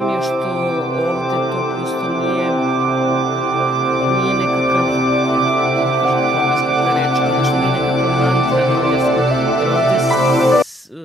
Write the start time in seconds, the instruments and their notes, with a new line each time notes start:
Already playing: ambient pad C3 E4 A4 D5 F#5, harmonium C3 C4, soft synth lead E5, synth texture D6
0.38 soft synth lead C5
0.76 soft synth lead B4
1.20 soft synth lead A4
1.99 soft synth lead C5
3.59 soft synth lead C5
4.00 soft synth lead D5
5.24 soft synth lead E5
6.05 soft synth lead F#5
8.47 soft synth lead C5, synth texture D6
8.70 ambient pad E4
8.90 soft synth lead D5
9.31 soft synth lead E5
10.10 soft synth lead C5, harp B5
10.52 soft synth lead B4, harp D5